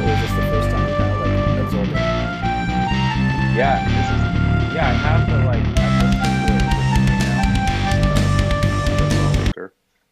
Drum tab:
CC |----------------|----------------|----------------|x-x-x-x-x-x-x-x-|
SD |----------------|----------------|----------------|----o-------o---|
BD |----------------|----------------|----------------|o-oo--ooo-oo--oo|

CC |x-x-x-x-x-x-x-x-|
SD |----o-------o---|
BD |o-oo--ooo-oo--oo|